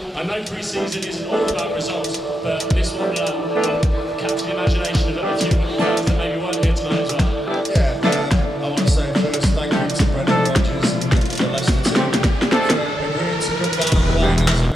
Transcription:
0.46 12.80 E4 medium
0.46 closed hi-hat soft
0.75 0.86 G3 medium
0.75 0.86 B3 medium
0.75 0.86 D4 medium
0.75 0.86 E4 medium
0.75 0.86 G4 medium
0.92 12.80 D5 medium
0.92 closed hi-hat medium
1.02 closed hi-hat soft
1.23 12.80 A4 medium
1.31 1.49 A3 medium
1.31 1.49 B3 medium
1.31 1.49 D4 medium
1.31 1.49 E4 medium
1.31 1.49 A4 medium
1.48 closed hi-hat medium
1.59 closed hi-hat medium
2.04 closed hi-hat medium
2.14 closed hi-hat soft
2.60 closed hi-hat medium
2.70 kick loud
2.70 closed hi-hat medium
2.99 3.10 G3 medium
2.99 3.10 B3 medium
2.99 3.10 D4 medium
2.99 3.10 E4 medium
2.99 3.10 G4 medium
3.16 closed hi-hat medium
3.27 closed hi-hat medium
3.55 3.73 A3 medium
3.55 3.73 B3 medium
3.55 3.73 D4 medium
3.55 3.73 E4 medium
3.55 3.73 A4 medium
3.64 closed hi-hat medium
3.83 kick loud
3.83 closed hi-hat medium
4.29 closed hi-hat medium
4.39 closed hi-hat soft
4.67 kick medium
4.85 closed hi-hat medium
4.95 kick loud
4.95 snare soft
4.95 closed hi-hat soft
4.95 riser medium
5.23 5.34 G3 medium
5.23 5.34 B3 medium
5.23 5.34 D4 medium
5.23 5.34 E4 medium
5.23 5.34 G4 medium
5.23 cross-stick medium
5.41 snare soft
5.41 closed hi-hat medium
5.51 kick medium
5.51 closed hi-hat medium
5.79 5.97 A3 medium
5.79 5.97 B3 medium
5.79 5.97 D4 medium
5.79 5.97 E4 medium
5.79 5.97 A4 loud
5.79 snare soft
5.97 closed hi-hat medium
6.07 kick medium
6.07 snare soft
6.07 closed hi-hat medium
6.53 closed hi-hat medium
6.63 kick loud
6.63 closed hi-hat medium
6.91 snare medium
7.09 cross-stick soft
7.09 closed hi-hat medium
7.19 kick loud
7.19 snare medium
7.19 closed hi-hat medium
7.47 7.59 G3 medium
7.47 7.59 B3 medium
7.47 7.59 D4 medium
7.47 7.59 E4 medium
7.47 7.59 G4 medium
7.47 cross-stick medium
7.65 closed hi-hat medium
7.75 kick medium
7.75 closed hi-hat medium
8.04 8.21 A3 medium
8.04 8.22 B3 medium
8.04 8.21 D4 medium
8.04 8.22 E4 medium
8.04 8.21 A4 loud
8.04 snare medium
8.12 closed hi-hat medium
8.31 kick medium
8.31 snare medium
8.31 closed hi-hat medium
8.77 snare medium
8.77 closed hi-hat medium
8.88 kick loud
8.88 closed hi-hat medium
9.16 snare medium
9.34 cross-stick soft
9.34 closed hi-hat medium
9.44 12.80 F3 medium
9.44 kick loud
9.44 snare medium
9.44 closed hi-hat medium
9.72 9.83 G3 medium
9.72 9.83 A3 medium
9.72 9.83 C4 medium
9.72 9.83 D4 medium
9.72 9.83 G4 medium
9.72 snare medium
9.90 closed hi-hat medium
10.00 kick loud
10.00 snare medium
10.00 closed hi-hat medium
10.28 10.46 A3 medium
10.28 10.46 C4 medium
10.28 10.46 D4 medium
10.28 10.46 A4 loud
10.28 snare medium
10.45 closed hi-hat medium
10.56 kick loud
10.56 snare medium
10.56 closed hi-hat medium
10.84 snare medium
11.01 closed hi-hat medium
11.12 kick loud
11.12 snare medium
11.12 closed hi-hat soft
11.16 closed hi-hat soft
11.21 closed hi-hat soft
11.25 closed hi-hat soft
11.30 closed hi-hat soft
11.33 closed hi-hat soft
11.35 closed hi-hat soft
11.38 snare medium
11.38 closed hi-hat soft
11.58 closed hi-hat medium
11.68 kick loud
11.68 snare medium
11.68 closed hi-hat medium
11.86 snare medium
11.96 12.07 G3 medium
11.96 12.07 A3 medium
11.96 12.07 C4 medium
11.96 12.07 D4 medium
11.96 12.07 G4 medium
11.96 snare loud
12.14 snare medium
12.14 closed hi-hat medium
12.24 kick loud
12.24 snare medium
12.24 closed hi-hat medium
12.42 snare medium
12.52 12.70 A3 medium
12.52 12.70 C4 medium
12.52 12.70 D4 medium
12.52 12.70 A4 loud
12.52 snare loud
12.70 snare medium
12.70 closed hi-hat medium
13.64 closed hi-hat medium
13.73 closed hi-hat medium
13.82 closed hi-hat medium
13.87 closed hi-hat medium
13.92 14.72 E1 loud
13.92 kick loud
13.92 closed hi-hat medium
13.92 crash loud
13.92 impact medium
14.10 cross-stick soft
14.20 14.32 G3 medium
14.20 14.32 B3 medium
14.20 14.32 D4 medium
14.20 14.32 E4 medium
14.20 14.32 G4 medium
14.38 cross-stick soft
14.38 closed hi-hat medium
14.48 clap loud
14.48 closed hi-hat medium

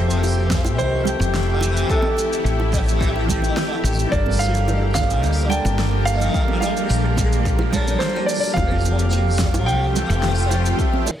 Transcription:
0.00 0.78 F1 medium
0.00 1.02 F3 medium
0.00 4.07 A3 medium
0.00 1.02 C4 medium
0.00 4.07 E4 medium
0.00 1.03 G4 medium
0.00 8.52 G4 medium
0.00 1.03 A4 medium
0.00 0.77 C5 loud
0.00 1.04 E5 medium
0.11 shaker soft
0.23 high bongo medium
0.23 shaker soft
0.50 kick loud
0.50 snare medium
0.50 high conga medium
0.50 shaker medium
0.65 high bongo medium
0.65 shaker soft
0.78 1.13 C2 medium
0.78 1.93 C5 medium
0.78 shaker soft
1.04 1.85 F3 medium
1.04 1.86 C4 medium
1.04 1.86 G4 medium
1.04 1.87 A4 medium
1.04 low conga medium
1.04 shaker medium
1.09 1.88 G5 medium
1.19 1.83 F1 medium
1.19 high bongo soft
1.19 high conga medium
1.19 shaker soft
1.34 snare medium
1.34 shaker soft
1.61 high bongo medium
1.61 shaker medium
1.77 shaker soft
1.86 3.24 F3 medium
1.86 3.24 C4 medium
1.86 3.25 G4 medium
1.86 3.25 A4 medium
1.86 kick loud
1.86 shaker soft
1.90 2.97 A4 medium
1.90 3.26 E5 medium
2.02 high conga medium
2.17 high bongo soft
2.17 shaker medium
2.33 shaker soft
2.44 3.49 A1 medium
2.44 shaker soft
2.60 high bongo medium
2.73 kick loud
2.73 high conga medium
2.73 shaker medium
2.89 shaker soft
3.01 kick loud
3.01 shaker soft
3.16 high bongo soft
3.26 4.07 F3 medium
3.26 4.08 C4 medium
3.26 4.09 G4 medium
3.26 4.09 A4 medium
3.26 kick medium
3.26 low conga medium
3.26 shaker medium
3.31 4.10 G5 medium
3.42 high conga medium
3.42 shaker soft
3.57 snare medium
3.57 high bongo medium
3.57 shaker soft
3.84 4.04 A1 medium
3.84 shaker medium
3.99 shaker soft
4.09 5.23 G1 medium
4.09 8.52 F3 medium
4.09 5.46 G3 medium
4.09 8.52 A#3 medium
4.09 5.47 D4 medium
4.09 5.47 A4 medium
4.09 5.48 A#4 medium
4.09 4.40 D5 medium
4.09 kick loud
4.09 shaker soft
4.14 5.48 F5 medium
4.26 high bongo soft
4.26 high conga medium
4.39 4.93 F5 loud
4.39 shaker medium
4.55 shaker soft
4.68 high bongo medium
4.68 shaker soft
4.94 5.46 F5 medium
4.94 kick loud
4.94 snare medium
4.94 high conga medium
4.94 shaker medium
5.10 shaker soft
5.23 5.58 D2 medium
5.23 high bongo soft
5.23 shaker soft
5.48 6.29 G3 medium
5.48 6.30 D4 medium
5.48 6.31 A4 medium
5.48 6.31 A#4 medium
5.48 6.07 G5 loud
5.48 low conga medium
5.52 6.32 A5 medium
5.52 shaker medium
5.65 6.28 G1 medium
5.65 high bongo medium
5.65 high conga medium
5.65 shaker soft
5.79 snare medium
5.79 shaker soft
6.05 6.57 F5 loud
6.05 shaker medium
6.20 high bongo soft
6.20 shaker soft
6.31 7.68 G3 medium
6.31 7.69 D4 medium
6.31 7.70 A4 medium
6.31 7.70 A#4 medium
6.31 kick loud
6.31 shaker soft
6.36 7.71 F5 medium
6.48 high conga medium
6.60 8.04 F5 medium
6.60 high bongo medium
6.60 shaker medium
6.77 shaker soft
6.90 7.94 A#1 medium
6.90 shaker soft
7.17 kick loud
7.17 high bongo soft
7.17 high conga medium
7.17 shaker medium
7.32 shaker soft
7.45 kick medium
7.45 shaker soft
7.59 high bongo medium
7.70 8.52 G3 medium
7.70 8.52 D4 medium
7.70 8.53 A4 medium
7.70 8.54 A#4 medium
7.70 kick medium
7.70 low conga medium
7.70 shaker medium
7.76 8.54 A5 medium
7.87 high conga medium
7.87 shaker soft
7.99 8.28 C5 medium
7.99 snare medium
7.99 shaker soft
8.16 high bongo soft
8.26 8.39 D5 medium
8.26 shaker medium
8.40 8.54 D5 medium
8.40 shaker soft
8.54 9.67 F1 loud
8.54 9.91 F3 medium
8.54 11.11 A3 medium
8.54 9.91 C4 medium
8.54 11.11 F4 medium
8.54 9.92 G4 medium
8.54 10.76 G4 medium
8.54 9.92 A4 medium
8.54 9.62 F5 loud
8.54 kick loud
8.54 high bongo medium
8.54 shaker soft
8.59 9.93 F5 medium
8.71 high conga medium
8.85 shaker medium
8.99 shaker soft
9.13 high bongo medium
9.13 shaker soft
9.39 kick medium
9.39 snare medium
9.39 high conga medium
9.39 shaker medium
9.54 high bongo medium
9.54 shaker soft
9.66 10.02 C2 medium
9.66 11.11 G5 medium
9.66 shaker soft
9.92 10.74 F3 medium
9.92 10.74 C4 medium
9.92 10.75 G4 medium
9.92 10.76 A4 medium
9.92 low conga medium
9.92 shaker medium
9.98 10.76 G5 medium
10.09 10.72 F1 medium
10.09 high bongo soft
10.09 high conga medium
10.09 shaker soft
10.23 snare medium
10.23 shaker soft
10.51 high bongo medium
10.51 shaker medium
10.66 shaker soft
10.76 11.11 F3 medium
10.76 11.11 C4 medium
10.76 11.11 G4 medium
10.76 11.11 A4 medium
10.76 kick loud
10.76 shaker soft
10.81 11.11 E5 medium
10.93 high conga medium
11.06 high bongo soft
11.06 shaker medium

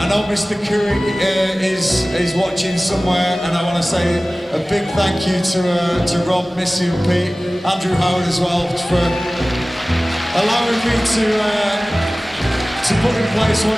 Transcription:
0.00 0.10 C#2 medium
0.00 0.11 C#2 medium
0.00 0.10 C#3 medium
0.00 0.10 E3 medium
0.00 0.10 B3 medium
0.00 0.10 C#4 medium
0.00 0.11 C#4 medium
0.00 0.11 E4 medium
0.00 0.10 G#4 medium
0.00 0.11 B4 medium
0.00 0.36 E5 medium
0.65 0.92 G#5 medium
0.90 1.11 C2 medium
0.90 1.11 C3 medium
0.90 1.11 E3 medium
0.90 1.11 B3 medium
0.90 1.11 C4 medium
0.90 1.11 A4 medium
0.90 1.11 B4 medium
0.90 1.40 B5 loud
1.66 1.90 C5 medium
1.89 2.10 B1 medium
1.89 2.11 B1 medium
1.89 2.11 B2 medium
1.89 2.11 E3 medium
1.89 2.11 F#3 medium
1.89 2.11 B3 medium
1.89 2.10 E4 medium
1.89 2.10 F#4 medium
1.89 2.11 F#4 medium
1.89 2.10 B4 medium
1.89 2.62 E5 medium
2.63 2.87 E5 medium
2.88 3.11 B1 medium
2.88 3.11 B2 medium
2.88 3.10 D#3 medium
2.88 3.10 B3 medium
2.88 3.10 C#4 medium
2.88 3.10 D#4 medium
2.88 3.11 F#4 medium
2.88 3.11 B4 medium
2.88 3.65 D#5 loud
3.64 3.91 D2 soft
3.64 3.92 C#5 medium
3.73 3.79 C#2 soft
3.80 3.85 D2 medium
3.85 3.91 D#2 medium
3.90 4.12 E2 medium
3.90 4.13 E2 medium
3.90 4.13 E3 medium
3.90 4.12 G#3 medium
3.90 4.13 G#3 soft
3.90 4.13 B3 medium
3.90 4.12 E4 medium
3.90 4.12 F#4 medium
3.90 4.13 F#4 medium
3.90 4.42 E5 medium
4.65 4.90 F#5 medium
4.89 5.14 E2 medium
4.89 5.14 C#3 medium
4.89 5.14 E3 medium
4.89 5.14 G#3 medium
4.89 5.14 B3 medium
4.89 5.14 E4 medium
4.89 5.13 G#5 loud
4.93 5.14 E2 medium
4.93 5.14 C#4 medium
4.93 5.14 E4 medium
5.14 5.66 C#5 medium
5.64 5.89 E5 medium
5.88 6.40 D#5 medium
5.92 6.14 A1 medium
5.92 6.14 A2 medium
5.92 6.13 C#3 medium
5.92 6.14 F#3 medium
5.92 6.13 A3 medium
5.92 6.14 A3 medium
5.92 6.14 C#4 medium
5.92 6.14 E4 medium
5.92 6.14 F#4 medium
6.68 6.95 C#5 medium
6.91 7.12 G1 medium
6.91 7.13 G1 medium
6.91 7.13 G2 medium
6.91 7.13 D3 medium
6.91 7.12 G3 medium
6.91 7.13 G3 medium
6.91 7.12 B3 medium
6.91 7.13 B3 medium
6.91 7.12 F#4 medium
6.91 7.13 F#4 medium
6.91 7.19 B4 medium
7.17 7.66 D5 medium
7.65 7.88 E5 medium
7.89 8.12 F#1 medium
7.89 8.12 F#2 medium
7.89 8.11 C#3 medium
7.89 8.12 F#3 medium
7.89 8.11 A#3 medium
7.89 8.11 C#4 medium
7.89 8.11 F#4 medium
7.89 8.35 F#5 loud
8.64 8.92 F#5 medium
8.90 9.10 B1 medium
8.90 9.10 B2 medium
8.90 9.10 E3 medium
8.90 9.10 F#3 medium
8.90 9.10 B3 medium
8.90 9.10 E4 medium
8.90 9.10 F#4 medium
8.90 9.39 A5 loud
9.39 9.59 B1 medium
9.39 9.60 B2 medium
9.39 9.59 D#3 medium
9.39 9.59 F#3 medium
9.39 9.59 B3 medium
9.39 9.59 D#4 medium
9.39 9.59 F#4 medium
9.39 9.60 F#4 medium
9.65 9.87 D#5 medium
9.87 10.08 E2 medium
9.87 10.09 E2 medium
9.87 10.09 E3 medium
9.87 10.08 G#3 medium
9.87 10.08 B3 medium
9.87 10.09 B3 medium
9.87 10.08 E4 medium
9.87 10.08 G#4 medium
9.87 10.09 G#4 medium
9.87 10.16 E5 medium
10.15 10.65 G#5 medium
10.63 10.90 F#5 medium
10.88 11.09 B1 medium
10.88 11.10 B2 medium
10.88 11.09 E3 medium
10.88 11.09 G#3 medium
10.88 11.09 B3 medium
10.88 11.10 B3 medium
10.88 11.09 E4 medium
10.88 11.10 G#4 medium
10.88 11.65 E5 medium
11.42 11.67 A5 medium
11.68 11.90 G#5 medium
11.89 12.11 E2 medium
11.89 12.12 E2 medium
11.89 12.11 E3 medium
11.89 12.11 B3 medium
11.89 12.11 D4 medium
11.89 12.11 E4 medium
11.89 12.11 G4 medium
11.93 12.08 E5 loud
12.12 12.18 G5 medium
12.26 12.33 F#5 medium
12.39 12.61 B1 medium
12.39 12.62 B1 medium
12.39 12.61 B2 medium
12.39 12.61 E3 medium
12.39 12.61 B3 medium
12.39 12.61 D4 medium
12.39 12.62 D4 medium
12.39 12.62 E4 medium
12.39 12.61 G4 medium
12.39 12.62 G4 medium
12.39 12.59 G5 medium
12.59 12.74 F#5 medium
12.75 12.92 G5 medium
12.90 13.12 A1 medium
12.90 13.12 A1 loud
12.90 13.12 A2 medium
12.90 13.12 E3 medium
12.90 13.12 A3 medium
12.90 13.12 C4 medium
12.90 13.12 E4 medium
12.90 13.12 A4 medium
12.90 13.09 F#5 loud
13.09 13.25 E5 medium
13.26 13.33 G5 medium
13.41 13.61 E1 medium
13.41 13.62 E2 medium
13.41 13.62 E3 medium
13.41 13.61 A3 medium
13.41 13.61 C4 medium
13.41 13.62 C4 medium
13.41 13.62 E4 medium
13.41 13.62 A4 medium
13.41 13.58 F#5 medium
13.59 13.69 E5 medium

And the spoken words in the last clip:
I know Mr. Couhig uh, is is watching somewhere, and I want to say a big thank you to uh, to Rob, Missy, and Pete, Andrew Howard as well for allowing me to uh, to put in place what